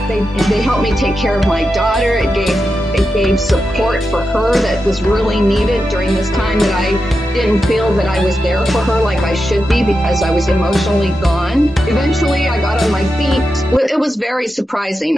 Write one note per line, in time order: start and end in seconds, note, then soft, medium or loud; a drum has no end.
0.00 1.90 G1 medium
0.00 0.87 G2 medium
0.00 0.87 D3 medium
0.00 0.38 G3 soft
0.00 0.83 G3 medium
0.00 0.38 B3 soft
0.00 0.39 D4 soft
0.00 0.83 D4 medium
0.00 0.38 G4 medium
0.00 0.84 B4 loud
0.00 7.59 B4 medium
0.00 3.46 D5 medium
0.00 3.46 D6 medium
0.38 1.42 G2 medium
0.38 1.42 D3 medium
0.38 1.41 G3 medium
0.38 1.42 B3 medium
0.38 1.43 D4 medium
0.38 1.44 G4 medium
0.38 1.38 G5 medium
0.38 snare loud
0.38 tambourine medium
0.90 2.13 G3 medium
0.90 2.14 D4 medium
0.90 2.14 B4 medium
0.90 floor tom medium
1.42 1.94 G3 medium
1.42 1.94 B3 medium
1.42 1.94 D4 medium
1.42 1.93 G4 medium
1.42 2.42 E5 medium
1.42 kick medium
1.42 floor tom medium
1.94 2.42 G1 loud
1.94 2.46 G3 soft
1.94 2.46 B3 soft
1.94 2.46 D4 medium
1.94 2.46 G4 soft
1.94 tambourine soft
2.20 3.43 G3 medium
2.20 3.43 D4 medium
2.20 3.44 E4 medium
2.20 floor tom medium
2.46 2.94 A1 medium
2.46 2.97 G2 medium
2.46 2.98 D3 medium
2.46 2.98 G3 medium
2.46 2.98 B3 medium
2.46 2.98 D4 medium
2.46 2.96 G4 medium
2.46 2.98 D5 medium
2.46 snare loud
2.46 tambourine medium
2.97 3.46 F#1 medium
2.97 3.48 G3 soft
2.97 3.49 B3 soft
2.97 3.50 D4 soft
2.97 3.49 G4 soft
2.97 3.51 D5 medium
2.97 kick medium
2.97 tambourine soft
3.24 floor tom medium
3.49 7.13 G1 loud
3.49 5.01 G2 medium
3.49 4.01 G3 medium
3.49 4.97 G3 medium
3.49 4.01 B3 medium
3.49 4.02 E4 medium
3.49 4.97 E4 medium
3.49 4.00 G4 medium
3.49 4.98 B4 medium
3.49 11.74 E5 medium
3.49 5.53 E5 medium
3.49 11.74 E6 medium
3.49 kick loud
3.49 floor tom loud
3.49 tambourine medium
4.01 4.54 B3 soft
4.01 4.53 E4 soft
4.01 4.53 G4 medium
4.01 tambourine soft
4.53 5.55 G3 medium
4.53 5.01 B3 medium
4.53 5.57 E4 medium
4.53 5.58 G4 medium
4.53 snare loud
4.53 tambourine medium
5.04 6.27 G3 medium
5.04 5.56 C4 medium
5.04 6.28 E4 medium
5.04 6.28 B4 medium
5.04 floor tom medium
5.56 6.08 G3 medium
5.56 6.08 B3 medium
5.56 6.08 D4 medium
5.56 6.08 E4 medium
5.56 6.06 G4 medium
5.56 floor tom medium
5.56 tambourine soft
6.07 6.58 B3 soft
6.07 6.53 E4 loud
6.07 6.59 E4 medium
6.07 6.59 G4 medium
6.07 tambourine soft
6.33 7.56 G3 medium
6.33 7.57 E4 medium
6.33 7.57 B4 loud
6.33 floor tom medium
6.53 6.60 G4 medium
6.59 7.11 G3 medium
6.59 7.11 B3 loud
6.59 7.11 E4 loud
6.59 7.11 F#4 loud
6.59 snare loud
6.59 tambourine medium
7.10 7.59 B1 medium
7.10 7.63 B3 soft
7.10 7.85 E4 medium
7.10 7.63 E4 medium
7.10 7.63 G4 medium
7.10 kick medium
7.10 tambourine soft
7.62 10.18 C2 loud
7.62 9.14 G2 medium
7.62 8.14 C3 medium
7.62 8.15 E3 medium
7.62 9.10 G3 medium
7.62 8.15 G3 loud
7.62 9.11 E4 medium
7.62 8.15 E4 medium
7.62 8.13 G4 medium
7.62 11.73 C5 medium
7.62 9.11 C5 medium
7.62 kick loud
7.62 floor tom loud
7.62 tambourine medium
8.14 8.66 G3 soft
8.14 8.66 E4 medium
8.14 8.66 G4 medium
8.14 9.15 A5 loud
8.14 tambourine medium
8.65 9.70 C3 medium
8.65 9.69 E3 medium
8.65 9.69 G3 medium
8.65 9.71 E4 medium
8.65 9.71 G4 medium
8.65 snare loud
8.65 tambourine medium
9.17 10.41 G3 medium
9.17 10.41 E4 medium
9.17 10.42 C5 medium
9.17 floor tom medium
9.17 tambourine soft
9.69 10.21 E3 medium
9.69 10.22 G3 medium
9.69 10.21 E4 medium
9.69 10.19 G4 medium
9.69 11.78 G5 medium
9.69 kick medium
9.69 floor tom medium
10.21 10.70 C2 loud
10.21 10.72 G3 soft
10.21 10.73 E4 medium
10.21 10.73 G4 medium
10.21 tambourine soft
10.47 11.70 G3 medium
10.47 11.70 E4 medium
10.47 11.71 C5 medium
10.47 floor tom medium
10.73 11.22 D2 medium
10.73 11.25 C3 medium
10.73 11.25 E3 medium
10.73 11.25 G3 medium
10.73 11.25 E4 medium
10.73 11.23 G4 medium
10.73 snare loud
10.73 tambourine medium
11.24 11.73 C2 medium
11.24 11.77 G3 medium
11.24 11.77 E4 medium
11.24 11.76 G4 medium
11.24 kick medium
11.24 tambourine soft
11.76 13.77 D2 loud
11.76 13.28 A2 medium
11.76 12.28 D3 medium
11.76 13.24 F#3 medium
11.76 12.29 F#3 medium
11.76 12.29 A3 medium
11.76 12.29 D4 medium
11.76 13.24 E4 medium
11.76 12.27 E4 medium
11.76 13.77 D5 medium
11.76 13.25 D5 medium
11.76 13.77 F#5 medium
11.76 13.77 A5 medium
11.76 13.77 E6 medium
11.76 kick loud
11.76 floor tom loud
11.76 tambourine medium
12.28 12.80 A3 soft
12.28 12.80 D4 medium
12.28 12.80 E4 medium
12.28 tambourine soft
12.73 12.80 E4 medium
12.79 13.77 D3 medium
12.79 13.77 F#3 medium
12.79 13.77 A3 medium
12.79 13.77 D4 medium
12.79 13.77 E4 medium
12.79 snare loud
12.79 tambourine medium
13.31 13.77 F#3 medium
13.31 13.77 E4 medium
13.31 13.77 D5 medium
13.31 floor tom medium
13.31 tambourine soft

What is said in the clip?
They, they helped me take care of my daughter. It gave it gave support for her that was really needed during this time that I didn't feel that I was there for her like I should be because I was emotionally gone. Eventually I got on my feet. It was very surprising.